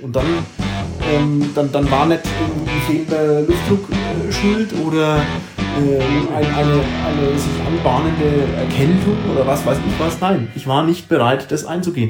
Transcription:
0.18 0.38 E1 medium
0.18 0.39 E2 loud
0.18 kick loud
0.18 open hi-hat medium
0.39 muted distorted electric guitar stroke medium
0.39 snare soft
0.59 0.78 G1 loud
0.59 0.81 G2 loud
0.59 snare loud
0.59 open hi-hat medium
0.80 0.99 E1 medium
0.80 0.98 E2 medium
1.00 1.20 B1 loud
1.00 1.22 B2 loud
1.00 kick loud
1.00 open hi-hat medium
1.41 snare loud
1.41 open hi-hat medium
1.83 2.03 E1 medium
1.83 2.04 E2 loud
1.83 kick loud
1.83 open hi-hat medium
2.05 muted distorted electric guitar stroke medium
2.24 2.45 G1 loud
2.24 2.46 G2 loud
2.24 snare loud
2.24 open hi-hat medium
2.45 2.65 E1 medium
2.45 2.63 E2 medium
2.66 2.86 B1 loud
2.66 2.87 B2 loud
2.66 kick loud
2.66 open hi-hat medium
3.08 snare loud
3.08 open hi-hat medium
3.49 3.69 E1 medium
3.49 3.70 E2 loud
3.49 kick loud
3.49 open hi-hat medium
3.71 muted distorted electric guitar stroke medium
3.71 snare soft
3.91 4.11 G1 loud
3.91 4.12 G2 loud
3.91 snare loud
3.91 open hi-hat medium
4.13 4.32 E1 medium
4.13 4.29 E2 medium
4.32 4.52 B1 medium
4.32 4.53 B2 loud
4.32 kick medium
4.32 open hi-hat medium
4.74 snare loud
4.74 open hi-hat medium
5.16 5.36 E1 medium
5.16 5.36 E2 loud
5.16 kick loud
5.16 open hi-hat medium
5.37 muted distorted electric guitar stroke medium
5.37 muted picked electric bass stroke soft
5.37 snare soft
5.58 5.77 G1 medium
5.58 5.78 G2 loud
5.58 snare loud
5.58 open hi-hat medium
5.79 5.98 E1 medium
5.79 5.96 E2 medium
6.00 6.19 B1 medium
6.00 6.20 B2 loud
6.00 snare medium
6.20 snare medium
6.42 6.80 D2 loud
6.42 6.82 D3 loud
6.42 snare medium
6.52 snare medium
6.62 snare loud
6.72 snare medium
6.81 9.81 E1 loud
6.81 9.90 E2 loud
6.81 9.92 B2 loud
6.81 kick loud
6.81 crash medium
6.85 9.94 E3 loud
7.03 kick medium
7.03 crash soft
7.13 crash soft
7.24 kick medium
7.24 crash soft
7.34 crash soft
7.45 kick medium
7.45 crash medium
7.55 crash medium
7.66 kick medium
7.66 crash soft
7.77 crash medium
7.86 kick medium
7.86 crash soft
7.96 crash medium
8.07 kick medium
8.07 crash medium
8.17 crash soft
8.28 kick medium
8.28 crash medium
8.38 crash medium
8.48 kick medium
8.48 crash medium
8.58 crash medium
8.69 snare medium
8.79 snare medium
8.90 high tom loud
9.00 high tom loud
9.11 high tom loud
9.21 mid tom loud
9.32 mid tom medium
9.43 mid tom loud
9.52 mid tom loud
9.63 mid tom loud
9.74 floor tom loud
9.84 floor tom loud
9.90 10.07 E1 medium
9.90 10.09 E2 medium
9.90 10.10 B2 loud
9.90 kick loud
9.90 snare loud
9.90 crash loud
9.95 10.11 E3 medium

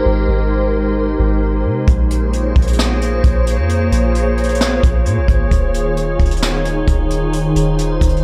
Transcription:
0.00 1.84 G#3 medium
0.00 1.84 D#4 medium
0.00 1.84 G4 medium
0.00 1.84 A#4 medium
0.00 1.84 C5 medium
0.06 0.28 G#1 loud
0.28 1.16 G#1 loud
1.19 1.66 G#1 loud
1.65 1.87 C3 medium
1.88 2.53 A#1 loud
1.88 5.48 A#3 medium
1.88 8.24 F4 medium
1.88 8.24 G#4 medium
1.88 5.48 C5 medium
1.88 7.29 C#5 medium
1.88 kick loud
1.88 closed hi-hat medium
2.11 closed hi-hat medium
2.33 closed hi-hat medium
2.56 3.21 A#1 loud
2.56 kick medium
2.56 closed hi-hat soft
2.62 closed hi-hat medium
2.67 closed hi-hat medium
2.73 closed hi-hat medium
2.79 snare loud
3.01 closed hi-hat medium
3.24 3.60 A#1 loud
3.24 kick loud
3.24 closed hi-hat medium
3.47 closed hi-hat medium
3.58 3.90 F2 loud
3.69 closed hi-hat medium
3.92 4.79 A#1 loud
3.92 closed hi-hat medium
4.15 closed hi-hat medium
4.38 closed hi-hat soft
4.43 closed hi-hat medium
4.49 closed hi-hat medium
4.55 closed hi-hat medium
4.61 snare loud
4.83 5.07 A#1 loud
4.83 kick loud
4.83 closed hi-hat medium
5.06 5.19 A#2 loud
5.06 closed hi-hat medium
5.17 5.28 A#1 loud
5.28 5.50 G#1 loud
5.28 kick medium
5.28 closed hi-hat medium
5.51 6.17 D#1 loud
5.51 8.24 D#3 medium
5.51 8.24 D#4 medium
5.51 kick loud
5.51 closed hi-hat medium
5.74 closed hi-hat medium
5.97 closed hi-hat medium
6.20 6.85 D#1 loud
6.20 kick medium
6.20 closed hi-hat soft
6.25 closed hi-hat medium
6.31 closed hi-hat medium
6.37 closed hi-hat medium
6.42 snare loud
6.65 closed hi-hat medium
6.87 7.53 D#1 loud
6.87 kick loud
6.87 closed hi-hat medium
7.10 closed hi-hat medium
7.33 8.24 C5 medium
7.33 closed hi-hat medium
7.56 7.99 D#1 loud
7.56 closed hi-hat medium
7.79 closed hi-hat medium
8.01 8.24 D#1 loud
8.01 kick medium
8.01 closed hi-hat medium
8.09 closed hi-hat medium
8.17 closed hi-hat soft

